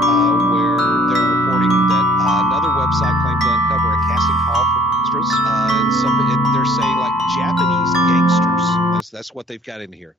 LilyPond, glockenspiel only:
\new Staff \with { instrumentName = "Glockenspiel" } { \time 6/8 \key a \major \tempo 4. = 53 << { b''8 d'''8 fis'''8 b'''8 b''8 d'''8 | cis'''8 e'''8 a'''8 b'''8 b''8 e'''8 | b''8 cis'''8 a'''8 b'''8 b''8 cis'''8 | a''8 c'''8 f'''8 a'''8 a''8 c'''8 | } \\ { d'''4 e'''8 e'''8. d'''16 b''8 | a''4. d'''4 cis'''8 | cis'''4 e'''8 cis'''8 cis'''8 b''8 | c'''4 b''8 d'''4 r8 | } >> }